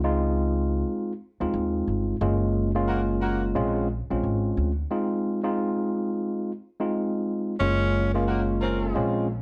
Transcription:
0.00 0.82 C#2 loud
0.04 1.11 G#3 loud
0.04 1.12 C4 medium
0.04 1.12 D#4 loud
0.04 1.12 F4 loud
1.40 1.51 D#2 medium
1.40 2.15 G#3 medium
1.40 2.15 C4 medium
1.40 2.16 D#4 medium
1.40 2.16 F4 loud
1.54 1.80 D#2 loud
1.87 2.14 G1 medium
2.21 3.52 F#1 loud
2.21 2.71 G#3 loud
2.21 2.71 A#3 medium
2.21 2.71 C#4 medium
2.21 2.71 F4 loud
2.75 3.54 G#3 loud
2.75 3.55 A#3 medium
2.75 3.54 C#4 medium
2.75 3.55 F4 loud
2.88 3.01 A#3 medium
2.88 3.01 F#4 loud
2.88 3.01 A#4 loud
3.21 3.43 A#3 loud
3.21 3.43 F#4 loud
3.21 3.43 A#4 loud
3.55 4.00 A#1 loud
3.55 3.87 G#3 loud
3.55 3.87 C4 medium
3.55 3.87 C#4 medium
3.55 3.87 F4 loud
4.10 4.21 A#1 medium
4.10 4.71 G#3 medium
4.10 4.71 C4 medium
4.10 4.71 C#4 medium
4.10 4.71 F4 loud
4.23 4.50 G#1 medium
4.57 4.84 D2 loud
4.91 5.40 G#3 loud
4.91 5.40 C4 medium
4.91 5.40 D#4 medium
4.91 5.40 F4 loud
5.43 6.51 G#3 loud
5.43 6.51 C4 medium
5.43 6.51 D#4 loud
5.43 6.51 F4 loud
6.80 7.55 G#3 loud
6.80 7.55 C4 medium
6.80 7.55 D#4 medium
6.80 7.55 F4 loud
7.60 8.91 F#1 loud
7.60 8.10 G#3 loud
7.60 8.10 A#3 medium
7.60 8.11 C#4 loud
7.60 8.10 C#4 medium
7.60 8.10 F4 loud
8.14 8.93 G#3 medium
8.14 8.25 A#3 medium
8.14 8.95 A#3 medium
8.14 8.94 C#4 medium
8.14 8.94 F4 loud
8.28 8.41 A#3 loud
8.28 8.41 F#4 loud
8.28 8.41 A#4 loud
8.61 8.80 C4 medium
8.61 9.07 C#4 loud
8.61 9.07 F4 loud
8.61 9.07 A#4 loud
8.95 9.39 A#1 loud
8.95 9.26 G#3 loud
8.95 9.26 C4 medium
8.95 9.27 C#4 medium
8.95 9.27 F4 loud

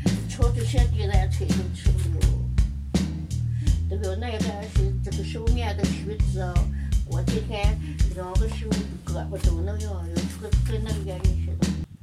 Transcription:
0.05 0.34 A1 medium
0.05 snare loud
0.05 closed hi-hat medium
0.42 0.71 D#1 medium
0.42 kick medium
0.42 closed hi-hat medium
0.77 1.06 E1 loud
0.77 kick loud
0.77 closed hi-hat medium
1.13 1.72 E1 medium
1.13 kick medium
1.13 closed hi-hat medium
1.33 closed hi-hat medium
1.49 snare loud
1.49 closed hi-hat medium
1.85 2.15 E1 loud
1.85 kick loud
1.85 closed hi-hat medium
2.22 2.58 B1 medium
2.22 kick loud
2.22 closed hi-hat medium
2.58 2.87 C#2 medium
2.58 kick medium
2.58 closed hi-hat medium
2.94 3.23 D#2 medium
2.94 snare loud
2.94 closed hi-hat loud
3.31 3.60 D#1 medium
3.31 closed hi-hat medium
3.67 4.71 E2 medium
3.67 kick medium
3.67 closed hi-hat medium
4.04 closed hi-hat medium
4.40 snare medium
4.40 closed hi-hat medium
4.61 snare soft
4.75 5.04 B1 loud
4.75 kick medium
4.75 closed hi-hat medium
5.11 5.40 D#2 medium
5.11 closed hi-hat medium
5.47 5.76 E2 medium
5.47 kick medium
5.47 closed hi-hat medium
5.83 6.12 D#2 medium
5.83 snare loud
5.83 closed hi-hat medium
6.20 6.49 C2 medium
6.20 kick medium
6.20 open hi-hat soft
6.56 7.01 C#2 loud
6.56 kick loud
6.56 closed hi-hat medium
6.92 kick medium
6.92 closed hi-hat medium
7.11 7.53 B1 medium
7.11 closed hi-hat medium
7.27 snare loud
7.27 closed hi-hat medium
7.63 8.22 D#2 medium
7.63 kick medium
7.63 closed hi-hat medium
7.99 kick medium
7.99 closed hi-hat medium
8.35 8.94 C#2 medium
8.35 kick medium
8.35 closed hi-hat medium
8.71 snare loud
8.71 closed hi-hat medium
9.08 9.37 D#2 medium
9.08 closed hi-hat medium
9.44 10.49 E2 medium
9.44 kick loud
9.44 closed hi-hat medium
9.80 closed hi-hat medium
10.16 snare medium
10.16 closed hi-hat medium
10.52 10.82 B1 loud
10.52 kick medium
10.52 closed hi-hat medium
10.88 11.18 D#2 medium
10.88 closed hi-hat medium
11.24 11.54 E2 medium
11.24 kick medium
11.24 closed hi-hat medium
11.61 11.84 D#2 medium
11.61 snare loud
11.61 closed hi-hat medium

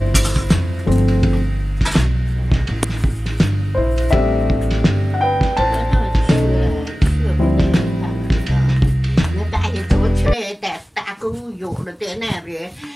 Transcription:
0.00 0.48 G1 loud
0.00 0.82 F3 medium
0.00 0.83 G3 soft
0.00 0.83 C4 soft
0.00 0.83 E4 medium
0.00 0.82 C5 medium
0.14 kick medium
0.36 kick medium
0.36 ride medium
0.50 0.86 F2 loud
0.50 snare loud
0.50 hi-hat pedal medium
0.50 ride medium
0.86 1.92 G1 loud
0.86 1.37 F3 medium
0.86 1.37 A3 soft
0.86 1.38 C4 medium
1.08 ride soft
1.23 kick loud
1.23 ride medium
1.81 kick medium
1.81 snare soft
1.81 ride medium
1.95 2.65 B1 loud
1.95 snare medium
1.95 hi-hat pedal soft
1.95 ride medium
2.52 kick medium
2.52 snare soft
2.52 ride medium
2.67 3.37 A1 medium
2.67 ride medium
2.89 snare soft
3.04 kick loud
3.26 snare soft
3.26 ride medium
3.40 3.75 G1 loud
3.40 snare loud
3.40 hi-hat pedal medium
3.40 ride medium
3.75 4.11 A#1 medium
3.75 4.11 E4 medium
3.75 4.13 C5 medium
3.98 ride medium
4.11 4.81 A1 loud
4.11 6.25 G3 medium
4.11 6.25 A3 medium
4.11 6.25 C4 soft
4.11 6.26 D4 medium
4.11 5.11 G4 medium
4.11 5.17 E5 medium
4.11 kick loud
4.11 ride medium
4.50 kick medium
4.71 snare soft
4.71 ride medium
4.84 5.40 G1 loud
4.84 snare loud
4.84 hi-hat pedal soft
4.84 ride medium
5.14 5.20 F#5 medium
5.21 5.56 B4 medium
5.21 5.58 G5 loud
5.41 muted upright bass stroke soft
5.41 kick medium
5.41 snare soft
5.41 ride medium
5.57 6.26 A1 medium
5.57 6.62 C5 medium
5.57 6.61 A5 loud
5.57 ride medium
5.93 kick loud
6.15 kick medium
6.15 snare soft
6.15 ride medium
6.29 6.64 B1 loud
6.29 6.80 A3 medium
6.29 6.80 C#4 medium
6.29 6.81 D#4 medium
6.29 snare loud
6.29 hi-hat pedal medium
6.29 ride medium
6.67 7.00 D#2 medium
6.87 ride medium
7.02 7.70 D2 loud
7.02 kick loud
7.02 ride medium
7.39 8.43 F3 medium
7.39 8.43 G3 medium
7.39 8.43 C4 soft
7.39 8.43 E4 medium
7.60 kick medium
7.60 snare soft
7.60 ride medium
7.74 8.44 A1 medium
7.74 snare medium
7.74 hi-hat pedal soft
7.74 ride medium
8.30 kick medium
8.30 snare soft
8.30 ride medium
8.46 9.16 C2 medium
8.46 ride medium
8.68 snare soft
8.82 kick medium
9.04 ride medium
9.17 9.54 E2 medium
9.17 snare loud
9.17 hi-hat pedal medium
9.17 ride medium
9.55 9.90 F2 medium
9.76 ride medium
9.90 10.34 E1 loud
9.90 10.34 G3 medium
9.90 10.34 B3 soft
9.90 10.34 D4 medium
9.90 kick loud
9.90 ride medium
10.26 10.34 D5 medium
10.26 kick medium

